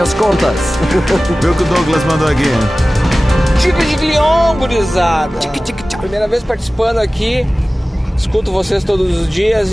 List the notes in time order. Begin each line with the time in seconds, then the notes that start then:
Already playing: G3 C4 D4 G4 A#4 C5 D5
0.02 A#1 G3 C4, kick, closed hi-hat, ride
0.07 D4 A#4
0.14 snare
0.22 closed hi-hat, ride
0.32 G4, snare, high bongo
0.39 snare, closed hi-hat, ride
0.55 G3 C4 D4 C5, snare, closed hi-hat, open hi-hat, ride, high bongo
0.66 snare
0.74 A#1, closed hi-hat, ride
0.83 D4, snare
0.91 A#1, snare, closed hi-hat, ride, high bongo
1.08 G1, snare, closed hi-hat, open hi-hat, ride
1.15 G3 C4 D4 D5, kick, snare, closed hi-hat, high bongo
1.25 closed hi-hat, ride
1.39 A#1 G3 C4 A5, kick, closed hi-hat, ride
1.43 D4 A#4
1.51 snare, high bongo
1.59 snare, closed hi-hat, ride
1.69 snare
1.76 snare, closed hi-hat, ride, high bongo
1.86 closed hi-hat
1.91 G3 C4 D4 C5, closed hi-hat, ride
2.02 snare, closed hi-hat
2.09 closed hi-hat, ride, high bongo
2.19 closed hi-hat
2.27 kick, closed hi-hat, ride
2.36 snare, high bongo
2.44 snare, closed hi-hat, ride
2.52 G3 C4 D4 D5, kick, snare
2.61 snare, closed hi-hat, ride
2.70 high bongo
2.75 A#1 G3 C4, kick, closed hi-hat, ride
2.79 D4 A#4
2.88 snare
2.95 kick, closed hi-hat, ride, high bongo
3.04 snare
3.12 snare, closed hi-hat, ride
3.28 G3 C4 D4 C5, snare, closed hi-hat, open hi-hat, ride, high bongo
3.39 snare
3.46 A#1, closed hi-hat, ride
3.55 snare, high bongo
3.63 D2, snare, closed hi-hat, ride
3.71 F1 G3 C4 D4 A#4
3.81 snare, closed hi-hat, ride
3.89 kick, snare, high bongo
3.98 closed hi-hat, ride
4.06 G3, closed hi-hat
4.13 G1 G3 A#3 F4 A4, kick, open hi-hat
4.20 A4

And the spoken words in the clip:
as contas. Vê o que o Douglas mandou aqui. Tigre de Leão, gurizada. Primeira vez participando aqui. Escuto vocês todos os dias